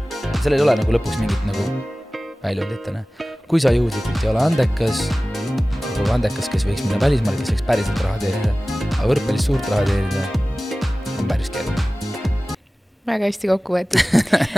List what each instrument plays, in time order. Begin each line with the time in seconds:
Already playing: string section C4 G#4 F5
0.10 analog polysynth G#3 C4 D#4 F4 C5, trumpet section A#4, open hi-hat
0.23 fingered electric bass G#1, analog polysynth G#3 C4 D#4 F4 C5, clean electric guitar F4 G#4 C5, trumpet section A#4, closed hi-hat
0.34 kick, clap, closed hi-hat
0.47 closed hi-hat
0.58 fingered electric bass G#2, muted clean electric guitar stroke, open hi-hat
0.71 analog polysynth G#3 C4 D#4 F4 C5, clean electric guitar F4 G#4 C5, closed hi-hat
0.82 fingered electric bass G#2, kick, closed hi-hat
1.06 fingered electric bass D#2, trumpet section G#4, open hi-hat
1.18 fingered electric bass G#1, analog polysynth G#3 C4 D#4 F4 C5, closed hi-hat
1.29 analog polysynth G#3 C4 D#4 C5, clean electric guitar F4 G#4 C5, kick, clap, closed hi-hat
1.43 fingered electric bass G#2
1.53 analog polysynth A#3 C4 D#4 G4 C5, string section C4 A#4 D#5, clean electric guitar D#4 A#4 C5, open hi-hat
1.66 fingered electric bass C3, closed hi-hat
2.14 clean electric guitar D#4 A#4 C5
2.48 muted clean electric guitar stroke
2.61 clean electric guitar D#4 A#4 C5
3.20 clean electric guitar D#4 A#4 D#5
3.44 muted clean electric guitar stroke
3.67 fingered electric bass G#1, string section C4 G#4 F5, clean electric guitar D#4 F4 G#4 C5, kick, closed hi-hat, maracas
3.91 analog polysynth G#3 C4 D#4 F4 C5, trumpet section A#4, open hi-hat, maracas
4.04 fingered electric bass G#1, analog polysynth G#3 C4 D#4 F4 C5, trumpet section A#4, closed hi-hat, maracas
4.15 kick, clap, closed hi-hat, maracas
4.28 muted clean electric guitar stroke
4.39 fingered electric bass G#2, open hi-hat, maracas
4.52 analog polysynth G#3 C4 D#4 F4 C5, muted clean electric guitar stroke, closed hi-hat, maracas
4.62 fingered electric bass G#2, clean electric guitar D#4 F4 G#4 C5, kick, closed hi-hat, low conga, maracas
4.87 fingered electric bass D#2, trumpet section G#4, open hi-hat, high conga, maracas
4.99 fingered electric bass G#1, analog polysynth G#3 C4 D#4 F4 C5, clean electric guitar D#4 F4 G#4 A#4, trumpet section A#4, closed hi-hat, maracas
5.10 analog polysynth G#3 C4 D#4 F4 C5, kick, clap, closed hi-hat, maracas
5.23 fingered electric bass G#2
5.34 analog polysynth A#3 C4 D#4 G4 C5, clean electric guitar D#4 G4 A#4 C5, string section A#4 D#5, open hi-hat, maracas
5.47 fingered electric bass C3, closed hi-hat, high conga, maracas
5.58 muted fingered electric bass stroke, kick, closed hi-hat, maracas
5.71 fingered electric bass C2, clap
5.82 analog polysynth A#3 C4 D#4 G4 C5, trumpet section G4, open hi-hat, maracas
5.95 fingered electric bass C2, analog polysynth A#3 C4 D#4 G4 C5, trumpet section G4, closed hi-hat, maracas
6.06 kick, clap, closed hi-hat, maracas
6.19 muted clean electric guitar stroke
6.30 fingered electric bass C3, open hi-hat, maracas
6.42 analog polysynth A#3 C4 D#4 G4 C5, muted clean electric guitar stroke, closed hi-hat, maracas
6.53 fingered electric bass C2, clean electric guitar D#4 G4 A#4 C5, kick, closed hi-hat, maracas
6.67 fingered electric bass C2
6.77 fingered electric bass C3, open hi-hat, high conga, maracas
6.90 fingered electric bass G2, analog polysynth A#3 C4 D#4 G4 C5, clean electric guitar D#4 G4 A#4 C5, closed hi-hat, maracas
7.01 analog polysynth A#3 C4 D#4 G4, kick, clap, closed hi-hat, maracas
7.25 fingered electric bass C3, analog polysynth G#3 C4 D#4 F4 C5, open hi-hat, low conga, maracas
7.37 muted clean electric guitar stroke, closed hi-hat, high conga, low conga, maracas
7.48 fingered electric bass G#1, string section C4 G#4 F5, clean electric guitar D#4 F4 G#4 C5, kick, closed hi-hat, maracas
7.72 analog polysynth G#3 C4 D#4 F4 C5, trumpet section A#4, open hi-hat, maracas
7.85 fingered electric bass G#1, analog polysynth G#3 C4 D#4 F4 C5, trumpet section A#4, closed hi-hat, maracas
7.96 kick, clap, closed hi-hat, maracas
8.09 muted clean electric guitar stroke
8.20 fingered electric bass G#2, open hi-hat, maracas
8.33 analog polysynth G#3 C4 D#4 F4 C5, muted clean electric guitar stroke, closed hi-hat, maracas
8.44 fingered electric bass G#2, clean electric guitar D#4 F4 G#4 D#5, kick, closed hi-hat, low conga, maracas
8.67 fingered electric bass D#2, trumpet section G#4, open hi-hat, high conga, maracas
8.80 fingered electric bass G#1, analog polysynth G#3 C4 D#4 F4 C5, clean electric guitar D#4 F4 G#4 C5, closed hi-hat, maracas
8.91 analog polysynth G#3 C4 D#4 F4 C5, kick, clap, closed hi-hat, maracas
9.05 fingered electric bass G#2
9.15 analog polysynth A#3 C4 D#4 G4 C5, clean electric guitar D#4 G4 A#4 C5, string section A#4 D#5, open hi-hat, maracas
9.28 fingered electric bass C3, closed hi-hat, high conga, maracas
9.39 muted fingered electric bass stroke, kick, closed hi-hat, maracas
9.53 fingered electric bass C2, trumpet section F4, clap
9.62 analog polysynth A#3 C4 D#4 G4 C5, open hi-hat, maracas
9.76 fingered electric bass C2, analog polysynth A#3 C4 D#4 G4 C5, trumpet section F4, closed hi-hat, maracas
9.87 trumpet section G4, kick, clap, closed hi-hat, maracas
10.00 muted clean electric guitar stroke
10.11 fingered electric bass C3, open hi-hat, maracas
10.23 analog polysynth A#3 C4 D#4 G4 C5, muted clean electric guitar stroke, closed hi-hat, maracas
10.34 fingered electric bass C2, clean electric guitar D#4 G4 A#4 C5, kick, closed hi-hat, maracas
10.48 fingered electric bass C2
10.58 open hi-hat, high conga, maracas
10.71 analog polysynth A#3 C4 D#4 G4 C5, clean electric guitar D#4 G4 A#4 C5, closed hi-hat, maracas
10.82 analog polysynth A#3 C4 D#4 G4 C5, kick, clap, closed hi-hat, maracas
11.05 fingered electric bass C3, analog polysynth G#3 C4 D#4 F4 C5, open hi-hat, low conga, maracas
11.19 fingered electric bass A#2, muted clean electric guitar stroke, closed hi-hat, high conga, low conga, maracas
11.30 fingered electric bass G#1, clean electric guitar D#4 F4 G#4 C5, string section G#4 F5, kick, closed hi-hat, maracas
11.53 analog polysynth G#3 C4 D#4 F4 C5, trumpet section A#4, open hi-hat, maracas
11.66 fingered electric bass G#1, analog polysynth G#3 C4 D#4 F4 C5, trumpet section A#4, closed hi-hat, maracas
11.77 kick, clap, closed hi-hat, maracas
11.90 muted clean electric guitar stroke
12.01 fingered electric bass G#2, open hi-hat, maracas
12.14 analog polysynth G#3 C4 D#4 F4 C5, muted clean electric guitar stroke, closed hi-hat, maracas
12.24 fingered electric bass G#2, clean electric guitar D#4 F4 G#4 C5, kick, closed hi-hat, low conga, maracas
12.49 fingered electric bass D#2, trumpet section G#4, open hi-hat, high conga, maracas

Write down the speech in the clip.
seal ei ole nagu lõpuks mingit nagu väljundit, on ju. kui sa juhuslikult ei ole andekas, nagu andekas, kes võiks minna välismaale, kes võiks päriselt raha teenida, aga võrkpallis suurt raha teenida on päris keeruline väga hästi kokku võetud